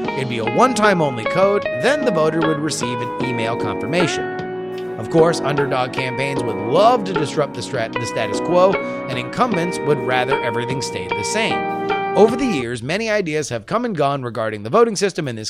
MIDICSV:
0, 0, Header, 1, 6, 480
1, 0, Start_track
1, 0, Tempo, 789474
1, 30, Time_signature, 4, 2, 24, 8
1, 7675, End_track
2, 0, Start_track
2, 0, Title_t, "Clean electric guitar"
2, 0, Program_c, 0, 27
2, 50, Note_on_c, 0, 70, 74
2, 112, Note_off_c, 0, 70, 0
2, 287, Note_on_c, 0, 68, 76
2, 764, Note_off_c, 0, 68, 0
2, 766, Note_on_c, 0, 73, 69
2, 982, Note_off_c, 0, 73, 0
2, 1006, Note_on_c, 0, 75, 89
2, 1484, Note_off_c, 0, 75, 0
2, 1486, Note_on_c, 0, 73, 84
2, 1549, Note_off_c, 0, 73, 0
2, 1721, Note_on_c, 0, 71, 69
2, 1963, Note_off_c, 0, 71, 0
2, 1967, Note_on_c, 0, 70, 75
2, 2443, Note_on_c, 0, 66, 76
2, 2452, Note_off_c, 0, 70, 0
2, 3203, Note_off_c, 0, 66, 0
2, 3203, Note_on_c, 0, 64, 76
2, 3612, Note_off_c, 0, 64, 0
2, 3639, Note_on_c, 0, 70, 77
2, 4837, Note_off_c, 0, 70, 0
2, 4840, Note_on_c, 0, 71, 91
2, 5317, Note_off_c, 0, 71, 0
2, 5319, Note_on_c, 0, 73, 86
2, 5798, Note_off_c, 0, 73, 0
2, 5800, Note_on_c, 0, 70, 77
2, 6251, Note_off_c, 0, 70, 0
2, 6281, Note_on_c, 0, 70, 80
2, 6751, Note_off_c, 0, 70, 0
2, 6759, Note_on_c, 0, 70, 82
2, 6995, Note_off_c, 0, 70, 0
2, 6997, Note_on_c, 0, 67, 73
2, 7217, Note_off_c, 0, 67, 0
2, 7243, Note_on_c, 0, 67, 75
2, 7675, Note_off_c, 0, 67, 0
2, 7675, End_track
3, 0, Start_track
3, 0, Title_t, "Upright piano"
3, 0, Program_c, 1, 0
3, 0, Control_c, 1, 64, 127
3, 21, Note_on_c, 1, 56, 65
3, 24, Note_on_c, 1, 58, 59
3, 28, Note_on_c, 1, 44, 50
3, 29, Note_on_c, 1, 63, 51
3, 32, Note_on_c, 1, 68, 64
3, 37, Control_c, 1, 64, 0
3, 137, Control_c, 1, 64, 127
3, 254, Note_off_c, 1, 56, 0
3, 255, Note_off_c, 1, 58, 0
3, 258, Note_off_c, 1, 63, 0
3, 259, Note_off_c, 1, 68, 0
3, 267, Note_on_c, 1, 56, 53
3, 270, Note_on_c, 1, 58, 48
3, 273, Note_on_c, 1, 63, 49
3, 274, Note_on_c, 1, 68, 53
3, 724, Note_off_c, 1, 44, 0
3, 1180, Note_off_c, 1, 56, 0
3, 1182, Note_off_c, 1, 58, 0
3, 1183, Note_off_c, 1, 63, 0
3, 1184, Note_off_c, 1, 68, 0
3, 1221, Note_on_c, 1, 56, 64
3, 1224, Note_on_c, 1, 46, 49
3, 1228, Note_on_c, 1, 63, 53
3, 1231, Note_on_c, 1, 68, 65
3, 1909, Note_off_c, 1, 56, 0
3, 1911, Note_off_c, 1, 46, 0
3, 1913, Note_off_c, 1, 63, 0
3, 1914, Note_off_c, 1, 68, 0
3, 1941, Note_on_c, 1, 58, 64
3, 1943, Note_on_c, 1, 46, 51
3, 1943, Note_on_c, 1, 61, 59
3, 1946, Note_on_c, 1, 64, 57
3, 1949, Note_on_c, 1, 66, 67
3, 1958, Control_c, 1, 64, 0
3, 2049, Control_c, 1, 64, 127
3, 2173, Note_off_c, 1, 58, 0
3, 2175, Note_off_c, 1, 61, 0
3, 2176, Note_off_c, 1, 64, 0
3, 2177, Note_off_c, 1, 66, 0
3, 2182, Note_on_c, 1, 58, 49
3, 2186, Note_on_c, 1, 61, 51
3, 2190, Note_on_c, 1, 64, 54
3, 2193, Note_on_c, 1, 66, 58
3, 2642, Note_off_c, 1, 46, 0
3, 3098, Note_off_c, 1, 58, 0
3, 3100, Note_off_c, 1, 61, 0
3, 3102, Note_off_c, 1, 64, 0
3, 3104, Note_off_c, 1, 66, 0
3, 3146, Note_on_c, 1, 58, 71
3, 3148, Note_on_c, 1, 61, 67
3, 3152, Note_on_c, 1, 64, 65
3, 3155, Note_on_c, 1, 66, 88
3, 3832, Note_off_c, 1, 58, 0
3, 3833, Note_off_c, 1, 61, 0
3, 3835, Note_off_c, 1, 64, 0
3, 3836, Note_off_c, 1, 66, 0
3, 3868, Note_on_c, 1, 59, 66
3, 3868, Note_on_c, 1, 61, 57
3, 3870, Note_on_c, 1, 47, 58
3, 3871, Note_on_c, 1, 63, 53
3, 3876, Note_on_c, 1, 66, 68
3, 3879, Control_c, 1, 64, 0
3, 3973, Control_c, 1, 64, 127
3, 4090, Note_off_c, 1, 59, 0
3, 4095, Note_off_c, 1, 61, 0
3, 4099, Note_off_c, 1, 63, 0
3, 4100, Note_on_c, 1, 59, 53
3, 4101, Note_off_c, 1, 66, 0
3, 4104, Note_on_c, 1, 61, 48
3, 4109, Note_on_c, 1, 63, 48
3, 4111, Note_on_c, 1, 68, 53
3, 4565, Note_off_c, 1, 47, 0
3, 5017, Note_off_c, 1, 59, 0
3, 5019, Note_off_c, 1, 61, 0
3, 5021, Note_off_c, 1, 63, 0
3, 5023, Note_off_c, 1, 68, 0
3, 5058, Note_on_c, 1, 59, 66
3, 5062, Note_on_c, 1, 61, 55
3, 5066, Note_on_c, 1, 63, 56
3, 5068, Note_on_c, 1, 66, 66
3, 5748, Note_off_c, 1, 59, 0
3, 5750, Note_off_c, 1, 61, 0
3, 5752, Note_off_c, 1, 63, 0
3, 5753, Note_off_c, 1, 66, 0
3, 5781, Note_on_c, 1, 55, 58
3, 5785, Note_on_c, 1, 58, 59
3, 5786, Note_on_c, 1, 46, 53
3, 5787, Note_on_c, 1, 63, 60
3, 5789, Note_on_c, 1, 67, 71
3, 5798, Control_c, 1, 64, 0
3, 5895, Control_c, 1, 64, 127
3, 6013, Note_off_c, 1, 55, 0
3, 6015, Note_off_c, 1, 58, 0
3, 6016, Note_off_c, 1, 63, 0
3, 6017, Note_off_c, 1, 67, 0
3, 6024, Note_on_c, 1, 55, 51
3, 6027, Note_on_c, 1, 58, 50
3, 6030, Note_on_c, 1, 63, 51
3, 6034, Note_on_c, 1, 66, 49
3, 6070, Note_on_c, 1, 67, 59
3, 6071, Note_off_c, 1, 66, 0
3, 6484, Note_off_c, 1, 46, 0
3, 6939, Note_off_c, 1, 55, 0
3, 6941, Note_off_c, 1, 58, 0
3, 6942, Note_off_c, 1, 63, 0
3, 6962, Note_off_c, 1, 67, 0
3, 6986, Note_on_c, 1, 55, 53
3, 6989, Note_on_c, 1, 58, 53
3, 6992, Note_on_c, 1, 63, 51
3, 6993, Note_on_c, 1, 67, 67
3, 7672, Note_off_c, 1, 55, 0
3, 7674, Note_off_c, 1, 58, 0
3, 7675, Note_off_c, 1, 63, 0
3, 7675, Note_off_c, 1, 67, 0
3, 7675, End_track
4, 0, Start_track
4, 0, Title_t, "Ambient pad"
4, 0, Program_c, 2, 92
4, 31, Note_on_c, 2, 46, 51
4, 32, Note_on_c, 2, 51, 69
4, 36, Note_on_c, 2, 68, 74
4, 1932, Note_off_c, 2, 51, 0
4, 1934, Note_off_c, 2, 68, 0
4, 1943, Note_on_c, 2, 66, 79
4, 1946, Note_on_c, 2, 52, 66
4, 3846, Note_off_c, 2, 46, 0
4, 3847, Note_off_c, 2, 66, 0
4, 3849, Note_off_c, 2, 52, 0
4, 3872, Note_on_c, 2, 63, 73
4, 3874, Note_on_c, 2, 49, 63
4, 3874, Note_on_c, 2, 59, 54
4, 5772, Note_off_c, 2, 63, 0
4, 5773, Note_off_c, 2, 49, 0
4, 5773, Note_off_c, 2, 59, 0
4, 5784, Note_on_c, 2, 51, 62
4, 5784, Note_on_c, 2, 67, 75
4, 5785, Note_on_c, 2, 46, 61
4, 7675, Note_off_c, 2, 46, 0
4, 7675, Note_off_c, 2, 51, 0
4, 7675, Note_off_c, 2, 67, 0
4, 7675, End_track
5, 0, Start_track
5, 0, Title_t, "Fretless electric bass"
5, 0, Program_c, 3, 35
5, 29, Note_on_c, 3, 32, 80
5, 365, Note_off_c, 3, 32, 0
5, 390, Note_on_c, 3, 34, 73
5, 726, Note_off_c, 3, 34, 0
5, 748, Note_on_c, 3, 32, 69
5, 1205, Note_off_c, 3, 32, 0
5, 1228, Note_on_c, 3, 32, 76
5, 1925, Note_off_c, 3, 32, 0
5, 1948, Note_on_c, 3, 34, 86
5, 2285, Note_off_c, 3, 34, 0
5, 2308, Note_on_c, 3, 32, 79
5, 2645, Note_off_c, 3, 32, 0
5, 2671, Note_on_c, 3, 34, 74
5, 3126, Note_off_c, 3, 34, 0
5, 3148, Note_on_c, 3, 34, 79
5, 3605, Note_off_c, 3, 34, 0
5, 3632, Note_on_c, 3, 34, 72
5, 3854, Note_off_c, 3, 34, 0
5, 3869, Note_on_c, 3, 35, 90
5, 4205, Note_off_c, 3, 35, 0
5, 4231, Note_on_c, 3, 37, 74
5, 4566, Note_off_c, 3, 37, 0
5, 4586, Note_on_c, 3, 35, 69
5, 5044, Note_off_c, 3, 35, 0
5, 5067, Note_on_c, 3, 35, 67
5, 5764, Note_off_c, 3, 35, 0
5, 5789, Note_on_c, 3, 34, 72
5, 6149, Note_off_c, 3, 34, 0
5, 6149, Note_on_c, 3, 32, 85
5, 6485, Note_off_c, 3, 32, 0
5, 6509, Note_on_c, 3, 34, 74
5, 6965, Note_off_c, 3, 34, 0
5, 6989, Note_on_c, 3, 34, 83
5, 7445, Note_off_c, 3, 34, 0
5, 7472, Note_on_c, 3, 31, 75
5, 7675, Note_off_c, 3, 31, 0
5, 7675, End_track
6, 0, Start_track
6, 0, Title_t, "Drums"
6, 28, Note_on_c, 9, 36, 79
6, 28, Note_on_c, 9, 42, 66
6, 28, Note_on_c, 9, 49, 71
6, 88, Note_off_c, 9, 42, 0
6, 89, Note_off_c, 9, 36, 0
6, 89, Note_off_c, 9, 49, 0
6, 264, Note_on_c, 9, 42, 49
6, 324, Note_off_c, 9, 42, 0
6, 504, Note_on_c, 9, 42, 70
6, 511, Note_on_c, 9, 37, 90
6, 564, Note_off_c, 9, 42, 0
6, 572, Note_off_c, 9, 37, 0
6, 748, Note_on_c, 9, 42, 63
6, 809, Note_off_c, 9, 42, 0
6, 868, Note_on_c, 9, 36, 71
6, 929, Note_off_c, 9, 36, 0
6, 985, Note_on_c, 9, 42, 75
6, 1046, Note_off_c, 9, 42, 0
6, 1231, Note_on_c, 9, 42, 58
6, 1291, Note_off_c, 9, 42, 0
6, 1468, Note_on_c, 9, 42, 77
6, 1474, Note_on_c, 9, 37, 86
6, 1529, Note_off_c, 9, 42, 0
6, 1535, Note_off_c, 9, 37, 0
6, 1706, Note_on_c, 9, 42, 67
6, 1710, Note_on_c, 9, 36, 86
6, 1710, Note_on_c, 9, 37, 29
6, 1767, Note_off_c, 9, 42, 0
6, 1770, Note_off_c, 9, 37, 0
6, 1771, Note_off_c, 9, 36, 0
6, 1947, Note_on_c, 9, 42, 80
6, 1948, Note_on_c, 9, 36, 89
6, 2008, Note_off_c, 9, 42, 0
6, 2009, Note_off_c, 9, 36, 0
6, 2187, Note_on_c, 9, 42, 52
6, 2248, Note_off_c, 9, 42, 0
6, 2424, Note_on_c, 9, 42, 73
6, 2432, Note_on_c, 9, 37, 92
6, 2485, Note_off_c, 9, 42, 0
6, 2493, Note_off_c, 9, 37, 0
6, 2669, Note_on_c, 9, 36, 77
6, 2669, Note_on_c, 9, 42, 65
6, 2729, Note_off_c, 9, 42, 0
6, 2730, Note_off_c, 9, 36, 0
6, 2905, Note_on_c, 9, 42, 79
6, 2966, Note_off_c, 9, 42, 0
6, 3149, Note_on_c, 9, 42, 58
6, 3210, Note_off_c, 9, 42, 0
6, 3387, Note_on_c, 9, 42, 74
6, 3393, Note_on_c, 9, 37, 82
6, 3448, Note_off_c, 9, 42, 0
6, 3454, Note_off_c, 9, 37, 0
6, 3629, Note_on_c, 9, 42, 69
6, 3631, Note_on_c, 9, 36, 75
6, 3632, Note_on_c, 9, 37, 32
6, 3690, Note_off_c, 9, 42, 0
6, 3692, Note_off_c, 9, 36, 0
6, 3693, Note_off_c, 9, 37, 0
6, 3868, Note_on_c, 9, 42, 73
6, 3869, Note_on_c, 9, 36, 95
6, 3929, Note_off_c, 9, 42, 0
6, 3930, Note_off_c, 9, 36, 0
6, 4106, Note_on_c, 9, 42, 57
6, 4167, Note_off_c, 9, 42, 0
6, 4344, Note_on_c, 9, 42, 77
6, 4352, Note_on_c, 9, 37, 94
6, 4405, Note_off_c, 9, 42, 0
6, 4413, Note_off_c, 9, 37, 0
6, 4587, Note_on_c, 9, 42, 59
6, 4648, Note_off_c, 9, 42, 0
6, 4708, Note_on_c, 9, 36, 77
6, 4769, Note_off_c, 9, 36, 0
6, 4822, Note_on_c, 9, 42, 77
6, 4883, Note_off_c, 9, 42, 0
6, 5070, Note_on_c, 9, 42, 65
6, 5131, Note_off_c, 9, 42, 0
6, 5304, Note_on_c, 9, 42, 79
6, 5310, Note_on_c, 9, 37, 81
6, 5365, Note_off_c, 9, 42, 0
6, 5371, Note_off_c, 9, 37, 0
6, 5546, Note_on_c, 9, 42, 67
6, 5549, Note_on_c, 9, 37, 34
6, 5550, Note_on_c, 9, 36, 76
6, 5607, Note_off_c, 9, 42, 0
6, 5610, Note_off_c, 9, 37, 0
6, 5611, Note_off_c, 9, 36, 0
6, 5786, Note_on_c, 9, 42, 75
6, 5788, Note_on_c, 9, 36, 90
6, 5847, Note_off_c, 9, 42, 0
6, 5849, Note_off_c, 9, 36, 0
6, 6023, Note_on_c, 9, 42, 51
6, 6084, Note_off_c, 9, 42, 0
6, 6147, Note_on_c, 9, 42, 44
6, 6208, Note_off_c, 9, 42, 0
6, 6264, Note_on_c, 9, 42, 75
6, 6271, Note_on_c, 9, 37, 97
6, 6324, Note_off_c, 9, 42, 0
6, 6332, Note_off_c, 9, 37, 0
6, 6505, Note_on_c, 9, 42, 65
6, 6508, Note_on_c, 9, 36, 85
6, 6565, Note_off_c, 9, 42, 0
6, 6569, Note_off_c, 9, 36, 0
6, 6745, Note_on_c, 9, 42, 79
6, 6806, Note_off_c, 9, 42, 0
6, 6990, Note_on_c, 9, 42, 57
6, 7051, Note_off_c, 9, 42, 0
6, 7228, Note_on_c, 9, 42, 77
6, 7234, Note_on_c, 9, 37, 74
6, 7289, Note_off_c, 9, 42, 0
6, 7295, Note_off_c, 9, 37, 0
6, 7468, Note_on_c, 9, 42, 63
6, 7471, Note_on_c, 9, 37, 29
6, 7472, Note_on_c, 9, 36, 88
6, 7529, Note_off_c, 9, 42, 0
6, 7532, Note_off_c, 9, 37, 0
6, 7533, Note_off_c, 9, 36, 0
6, 7675, End_track
0, 0, End_of_file